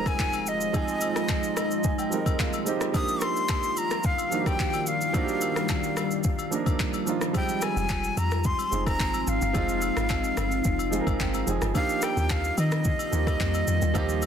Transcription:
Already playing: grand piano F3 G#3 C4 D#4 G4 A#4, ambient pad F3 G#3 D#4 F4, impact
0.06 flute G#5, kick, cross-stick, high agogo, shaker
0.19 kick, clap, shaker
0.33 high agogo, shaker
0.46 flute D#5, shaker
0.61 shaker
0.73 grand piano F3 G#3 C4 D#4 G#4, kick, high agogo, shaker
0.88 shaker
1.01 high agogo, shaker
1.16 cross-stick, shaker
1.28 kick, clap, high agogo, low woodblock, shaker
1.43 shaker
1.57 grand piano A#5, cross-stick, high agogo, shaker
1.71 shaker
1.84 grand piano G#5, kick, shaker
1.98 grand piano G5, high agogo, shaker
2.10 grand piano F3 G3 C4 D#4 A#4, shaker
2.17 grand piano G#3
2.26 kick, high agogo, shaker
2.39 grand piano F5, kick, clap, shaker
2.53 high agogo, shaker
2.65 grand piano F3 G#3 C4 D#4 G4 D#5, shaker
2.81 cross-stick, shaker
2.93 ambient pad D#3 G3 F4 D5, grand piano F3 A#3 D4 D#4 G4, flute D#6, kick, high agogo, shaker
3.08 shaker
3.21 flute C6, cross-stick, high agogo, shaker
3.36 shaker
3.48 kick, clap, high agogo, low woodblock, shaker
3.63 shaker
3.77 flute A#5, high agogo, shaker
3.91 cross-stick, shaker
4.03 flute F5, kick, shaker
4.18 high agogo, shaker
4.30 grand piano F3 A#3 D4 D#4 F#4, shaker
4.40 grand piano G4
4.46 flute G5, kick, cross-stick, high agogo, shaker
4.59 kick, clap, shaker
4.73 high agogo, shaker
4.87 flute F5, shaker
5.01 shaker
5.13 grand piano F3 A#3 D4 D#4 F#4, ambient pad F4, kick, high agogo, shaker
5.23 grand piano G4
5.28 shaker
5.41 high agogo, shaker
5.56 cross-stick, shaker
5.69 kick, clap, high agogo, low woodblock, shaker
5.83 shaker
5.97 cross-stick, high agogo, shaker
6.11 shaker
6.24 kick, shaker
6.39 high agogo, shaker
6.51 grand piano F3 A#3 D4 D#4 A#4, shaker
6.66 kick, high agogo, shaker
6.80 kick, clap, shaker
6.94 high agogo, shaker
7.06 grand piano F3 A#3 D4 D#4 F4, shaker
7.21 cross-stick, shaker
7.33 grand piano F3 G3 G#3 C4 D#4, ambient pad F3 C4 D#4, flute G5, kick, high agogo, shaker
7.49 shaker
7.62 flute G#5, cross-stick, high agogo, shaker
7.77 log drum bass F1, shaker
7.89 kick, clap, high agogo, low woodblock, shaker
8.04 shaker
8.17 log drum bass F2, flute A#5, high agogo, shaker
8.31 cross-stick, shaker
8.44 flute C6, kick, shaker
8.59 high agogo, shaker
8.71 log drum bass F1, grand piano F3 G#3 C4 D#4 G#4, shaker
8.86 flute A#5, kick, cross-stick, high agogo, shaker
9.00 log drum bass G#1, kick, clap, shaker
9.14 high agogo, shaker
9.27 log drum bass G#1, flute F5, shaker
9.41 log drum bass G1, shaker
9.53 log drum bass F1, grand piano F3 G#3 C4 D#4 F4, kick, high agogo, shaker
9.69 shaker
9.82 high agogo, shaker
9.97 log drum bass G#1, cross-stick, shaker
10.09 kick, clap, high agogo, low woodblock, shaker
10.24 shaker
10.37 log drum bass G1, cross-stick, high agogo, shaker
10.52 shaker
10.64 log drum bass F1, kick, shaker
10.79 high agogo, shaker
10.91 grand piano F3 G#3 C4 D#4 G#4 D#5, shaker
11.01 grand piano A#4
11.07 log drum bass G#1, kick, high agogo, shaker
11.20 log drum bass G1, grand piano G5, kick, clap, shaker
11.34 grand piano A#5, high agogo, shaker
11.46 log drum bass F1, grand piano F3 G#3 C4 D#4 G#4, shaker
11.62 log drum bass G1, cross-stick, shaker
11.74 ambient pad D#3 G3 A#3 F4, grand piano F3 A#3 D4 D#4 G4, flute F5, kick, high agogo, shaker
11.89 shaker
12.02 flute G5, cross-stick, high agogo, shaker
12.17 log drum bass D#2, shaker
12.29 flute F5, kick, clap, high agogo, low woodblock, shaker
12.44 shaker
12.58 log drum bass D#3, flute D#5, high agogo, shaker
12.72 cross-stick, shaker
12.84 kick, shaker
12.99 high agogo, shaker
13.11 log drum bass D#2, grand piano F3 A#3 D#4 F4 G4, shaker
13.27 kick, cross-stick, high agogo, shaker
13.40 log drum bass F2, kick, clap, shaker
13.54 high agogo, shaker
13.68 log drum bass F2, shaker
13.82 log drum bass D#2, shaker
13.94 log drum bass D#2, grand piano F3 A#3 D#4 F4 G4, kick, high agogo, shaker
14.09 shaker
14.22 high agogo, shaker

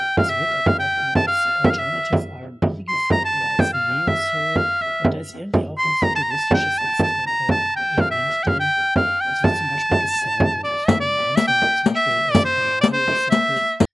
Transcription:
Already playing: shawm G5
0.17 shawm F5, frame drum
0.30 shawm E5
0.66 shawm F5, frame drum
0.79 shawm G5
0.92 frame drum
1.15 shawm A5, frame drum
1.27 shawm F5
1.64 shawm E5, frame drum
1.71 shawm F5
1.79 shawm E5
2.13 frame drum
2.38 frame drum
2.62 frame drum
2.88 shawm C6
3.10 shawm A#5, frame drum
3.25 shawm A5
3.59 shawm G5, frame drum
3.73 shawm F5
3.83 frame drum
4.07 shawm E5, frame drum
4.56 shawm F5, frame drum
4.81 shawm E5, frame drum
5.05 frame drum
5.29 frame drum
5.54 frame drum
5.78 shawm C6
6.02 shawm A#5, frame drum
6.16 shawm A5
6.23 shawm A#5
6.31 shawm A5
6.51 shawm G5, frame drum
6.76 shawm A5, frame drum
6.99 shawm A5, frame drum
7.27 shawm A#5
7.49 shawm A5, frame drum
7.76 shawm G5
7.98 shawm F5, frame drum
8.11 shawm E5
8.23 frame drum
8.43 shawm G5, frame drum
8.48 shawm F5
8.60 shawm G5
8.96 shawm F5, frame drum
9.21 shawm G5
9.44 shawm A5, frame drum
9.91 frame drum
10.16 frame drum
10.40 frame drum
10.64 shawm D5, frame drum
10.87 shawm E5, riq, frame drum
11.00 shawm D5
11.13 frame drum
11.36 shawm E5, riq, frame drum
11.48 shawm G5
11.62 frame drum
11.82 shawm G5, riq
11.95 shawm E5
12.11 riq
12.31 shawm D5, riq, frame drum
12.45 shawm C5
12.60 frame drum
12.81 shawm D5, riq, frame drum
12.93 shawm C5
13.08 frame drum
13.30 shawm E5, riq
13.56 riq
13.80 riq, frame drum

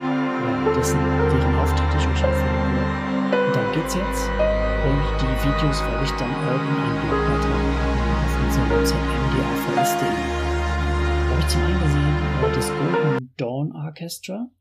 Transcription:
Already playing: ambient pad D3 G3 C4 F4
0.13 analog synth bass D#2
0.66 felt piano A4
1.19 felt piano A#4
2.24 felt piano C5
3.32 analog synth bass G#1, ambient pad D#3, felt piano B4
4.17 ambient pad G#3
4.33 ambient pad F#4
4.39 felt piano D#5
4.81 ambient pad C#4
6.57 analog synth bass B1
7.11 felt piano G#4
7.23 ambient pad F4
8.70 felt piano A#4
9.76 analog synth bass D2, ambient pad D3, felt piano F5
10.00 ambient pad G3
10.24 ambient pad C4
12.42 felt piano A4
12.93 felt piano A#4
12.98 analog synth bass D#2

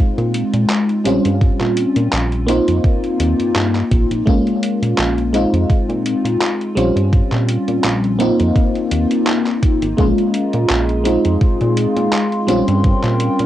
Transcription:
Already playing: fm electric piano G#3 C4 D#4 F4
0.00 analog synth bass A#2
0.18 analog synth bass A#2, closed hi-hat
0.34 closed hi-hat
0.54 analog synth bass A#2, closed hi-hat
0.70 clap, closed hi-hat
0.89 closed hi-hat
1.04 analog synth bass A#1, fm electric piano G3 C4 C#4 F4, closed hi-hat
1.25 analog synth bass G2, closed hi-hat
1.41 kick, closed hi-hat
1.61 analog synth bass A#2, clap, closed hi-hat
1.77 closed hi-hat
1.96 analog synth bass A#2, closed hi-hat
2.13 analog synth bass A#1, clap, closed hi-hat
2.32 closed hi-hat
2.46 fm electric piano A#3 C4 D#4 F4, closed hi-hat
2.68 analog synth bass F2, closed hi-hat
2.84 kick, closed hi-hat
3.04 closed hi-hat
3.20 analog synth bass D#2, closed hi-hat
3.40 closed hi-hat
3.55 analog synth bass G2, clap, closed hi-hat
3.75 clap, closed hi-hat
3.91 analog synth bass A#1, kick, closed hi-hat
4.11 analog synth bass A#1, closed hi-hat
4.26 analog synth bass A#1, fm electric piano G#3 A#3 C#4 F4, kick, closed hi-hat
4.47 closed hi-hat
4.63 closed hi-hat
4.82 analog synth bass A#2, closed hi-hat
4.98 analog synth bass A#1, clap, closed hi-hat
5.18 closed hi-hat
5.33 fm electric piano G#3 C4 D#4 F4, closed hi-hat
5.53 analog synth bass F2, closed hi-hat
5.70 kick, closed hi-hat
5.89 analog synth bass A#2, closed hi-hat
6.06 closed hi-hat
6.25 analog synth bass A#2, closed hi-hat
6.41 clap, closed hi-hat
6.61 closed hi-hat
6.75 analog synth bass A#1, fm electric piano G3 C4 C#4 F4, closed hi-hat
6.96 analog synth bass G2, closed hi-hat
7.13 kick, closed hi-hat
7.32 analog synth bass A#2, clap, closed hi-hat
7.48 closed hi-hat
7.68 analog synth bass A#2, closed hi-hat
7.84 analog synth bass A#1, clap, closed hi-hat
8.04 closed hi-hat
8.19 fm electric piano A#3 C4 D#4 F4, closed hi-hat
8.40 analog synth bass F2, closed hi-hat
8.56 kick, closed hi-hat
8.75 closed hi-hat
8.91 analog synth bass D#2, closed hi-hat
9.11 closed hi-hat
9.27 clap, closed hi-hat
9.46 clap, closed hi-hat
9.63 kick, closed hi-hat
9.82 analog synth bass G#1, closed hi-hat
9.97 analog synth bass A#1, fm electric piano G#3 A#3 C#4 F4, ambient pad G#4 D#5 A#5, kick, closed hi-hat
10.18 closed hi-hat
10.34 closed hi-hat
10.53 analog synth bass A#2, closed hi-hat
10.70 analog synth bass A#1, clap, closed hi-hat
10.89 closed hi-hat
11.04 fm electric piano G#3 C4 D#4 F4, ambient pad F5 C6, closed hi-hat
11.25 analog synth bass F2, closed hi-hat
11.41 kick, closed hi-hat
11.61 analog synth bass A#2, closed hi-hat
11.77 closed hi-hat
11.97 analog synth bass A#2, closed hi-hat
12.13 clap, closed hi-hat
12.32 closed hi-hat
12.47 analog synth bass A#1, fm electric piano G3 C4 C#4 F4, ambient pad A#4 G5, closed hi-hat
12.68 analog synth bass G2, closed hi-hat
12.84 kick, closed hi-hat
13.04 analog synth bass A#2, clap, closed hi-hat
13.20 closed hi-hat
13.39 analog synth bass A#2, closed hi-hat

